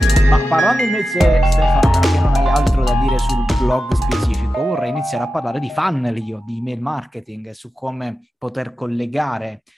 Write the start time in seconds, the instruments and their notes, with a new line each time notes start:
Already playing: string section C3 A#3 G#4, synth bell G#6
0.01 808-style bass G#1, closed hi-hat
0.10 closed hi-hat
0.16 808-style bass G1, synth bell A#6, closed hi-hat
0.59 synth bell G#6
0.79 synth bell C7
1.20 808-style bass F1, synth bell D#5, kick, closed hi-hat
1.43 synth bell G5
1.52 closed hi-hat
1.62 synth bell G#5
1.83 808-style bass F2, synth bell A#5, kick, closed hi-hat
1.94 closed hi-hat
2.04 synth bell G#5, snare
2.25 808-style bass F1
2.35 synth bell F5, closed hi-hat
2.46 synth bell C6
2.56 808-style bass G#1, closed hi-hat
2.67 808-style bass D#1, kick, closed hi-hat
2.87 synth bell G#5, closed hi-hat
3.08 synth bell A#5
3.19 closed hi-hat
3.29 synth bell G#5, closed hi-hat
3.50 808-style bass F1, synth bell A#5, kick, snare, closed hi-hat
3.71 synth bell C6
3.92 808-style bass F1, kick
4.02 synth bell G#5, closed hi-hat
4.12 808-style bass G#2, synth bell D#6, snare
4.23 808-style bass C2, kick
4.34 closed hi-hat
4.54 synth bell D#5
4.75 synth bell F5
4.95 synth bell G5
5.16 synth bell G#5
5.38 synth bell G5
5.70 synth bell D#5
5.79 synth bell A#5
6.21 synth bell G#5
6.42 synth bell A#5
6.62 synth bell G#5
7.25 synth bell G#5
7.46 synth bell C6